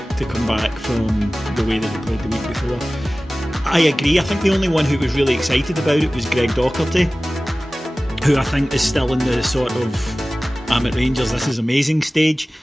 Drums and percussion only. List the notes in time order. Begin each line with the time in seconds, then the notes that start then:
0.10 kick, closed hi-hat
0.23 cross-stick, closed hi-hat, mid tom
0.35 open hi-hat
0.47 closed hi-hat
0.59 kick, clap, closed hi-hat
0.72 closed hi-hat
0.84 open hi-hat
0.97 closed hi-hat, mid tom
1.09 kick, closed hi-hat
1.21 closed hi-hat, high conga
1.33 open hi-hat
1.46 clap, closed hi-hat
1.58 kick, clap, closed hi-hat
1.70 closed hi-hat
1.82 mid tom, open hi-hat
1.95 cross-stick, closed hi-hat
2.07 kick, closed hi-hat
2.20 cross-stick, closed hi-hat, mid tom
2.32 open hi-hat
2.44 closed hi-hat
2.56 kick, clap, closed hi-hat
2.69 closed hi-hat
2.81 open hi-hat
2.93 closed hi-hat
3.05 kick, closed hi-hat
3.18 closed hi-hat
3.30 open hi-hat
3.42 closed hi-hat
3.54 kick, clap, closed hi-hat
3.67 clap, closed hi-hat
3.79 open hi-hat
3.92 cross-stick, closed hi-hat, high conga
4.04 kick, closed hi-hat, shaker
4.16 cross-stick, closed hi-hat, mid tom, shaker
4.28 open hi-hat, shaker
4.41 closed hi-hat, shaker
4.53 kick, clap, closed hi-hat, shaker
4.65 closed hi-hat, shaker
4.78 open hi-hat, shaker
4.90 closed hi-hat, mid tom, shaker
5.02 kick, closed hi-hat, shaker
5.15 closed hi-hat, high conga, shaker
5.27 open hi-hat, shaker
5.39 clap, closed hi-hat, shaker
5.51 kick, clap, closed hi-hat, shaker
5.64 closed hi-hat, shaker
5.76 mid tom, open hi-hat, shaker
5.88 cross-stick, closed hi-hat, shaker
6.00 kick, closed hi-hat, shaker
6.13 cross-stick, closed hi-hat, mid tom, shaker
6.25 open hi-hat, shaker
6.38 closed hi-hat, shaker
6.50 kick, clap, closed hi-hat, shaker
6.62 closed hi-hat, shaker
6.74 open hi-hat, shaker
6.87 closed hi-hat, shaker
6.99 kick, closed hi-hat, shaker
7.11 closed hi-hat, shaker
7.23 open hi-hat, shaker
7.36 closed hi-hat, shaker
7.48 kick, clap, closed hi-hat, shaker
7.61 clap, closed hi-hat, shaker
7.73 open hi-hat, shaker
7.85 cross-stick, closed hi-hat, shaker
7.97 kick, closed hi-hat, shaker
8.10 cross-stick, closed hi-hat, mid tom, shaker
8.22 open hi-hat, shaker
8.34 closed hi-hat, shaker
8.46 kick, clap, closed hi-hat, shaker
8.59 closed hi-hat, shaker
8.71 open hi-hat, shaker
8.83 closed hi-hat, mid tom, shaker
8.96 kick, closed hi-hat, shaker
9.08 closed hi-hat, high conga, shaker
9.20 open hi-hat, shaker
9.33 clap, closed hi-hat, shaker
9.45 kick, clap, closed hi-hat, shaker
9.57 closed hi-hat, shaker
9.69 mid tom, open hi-hat, shaker
9.82 cross-stick, closed hi-hat, shaker
9.94 kick, closed hi-hat, shaker
10.06 cross-stick, closed hi-hat, mid tom, shaker
10.19 open hi-hat, shaker
10.31 closed hi-hat, shaker
10.43 kick, clap, closed hi-hat, shaker
10.56 closed hi-hat, shaker
10.68 open hi-hat, high conga, shaker
10.80 closed hi-hat, mid tom, shaker
10.92 kick, closed hi-hat, shaker
11.05 closed hi-hat, shaker
11.17 open hi-hat, shaker
11.29 closed hi-hat, shaker
11.42 snare, clap, closed hi-hat, shaker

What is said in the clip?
to come back from the way that they played the week before. I agree. I think the only one who was really excited about it was Greg Docherty, who I think is still in the sort of I'm at Rangers, this is amazing stage.